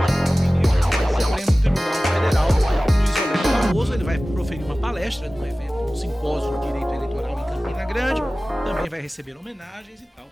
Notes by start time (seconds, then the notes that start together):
0.08 F1 D#4 F4 G#4 F5, tambourine
0.26 closed hi-hat, tambourine
0.37 closed hi-hat, tambourine
0.64 F2, kick, tambourine
0.82 closed hi-hat, tambourine
0.92 A#1, clap, closed hi-hat, tambourine
1.10 cross-stick
1.20 tambourine
1.38 cross-stick, closed hi-hat, tambourine
1.41 closed hi-hat
1.44 closed hi-hat
1.46 kick, closed hi-hat, tambourine
1.49 closed hi-hat
1.66 F1, cross-stick
1.69 cross-stick
1.72 cross-stick
1.74 D#4 F4 G#4 C5, cross-stick, tambourine
1.77 cross-stick
1.81 cross-stick
1.86 cross-stick
1.90 cross-stick, tambourine
1.95 closed hi-hat
2.04 F2, clap, closed hi-hat, tambourine
2.31 F1, kick, tambourine
2.49 kick, cross-stick, closed hi-hat, tambourine
2.60 closed hi-hat, tambourine
2.88 D#4 F4 G#4 D#5, kick, tambourine
3.06 closed hi-hat, tambourine
3.17 clap, closed hi-hat, high tom, tambourine
3.34 snare
3.44 G#1 C#4 F4 G#4 C5, cross-stick, mid tom, tambourine
3.61 closed hi-hat, mid tom, tambourine
3.72 A#1, crash, impact
4.00 C#4 F4 G#4 C5, tambourine
4.29 clap
4.57 C#4 F4 G#4 D#5
4.74 closed hi-hat, tambourine
4.84 closed hi-hat, tambourine
5.13 tambourine
5.30 closed hi-hat
5.41 clap, tambourine
5.68 A#4, tambourine
5.86 closed hi-hat, tambourine
5.96 closed hi-hat, tambourine
6.25 C#4 F4 G#4 C5, tambourine
6.42 G#4, closed hi-hat, tambourine
6.53 G#4, clap, closed hi-hat, tambourine
6.81 C#4 F4 G#4 C#5, tambourine
6.99 F4, closed hi-hat, tambourine
7.09 closed hi-hat, tambourine
7.38 tambourine
7.55 closed hi-hat, tambourine
7.65 clap, closed hi-hat, tambourine
7.93 tambourine
8.10 D#4, closed hi-hat, tambourine
8.21 F1, tambourine
8.30 closed hi-hat
8.49 D#4 F4 G#4 C5, tambourine
8.67 closed hi-hat, tambourine
8.77 clap, closed hi-hat, tambourine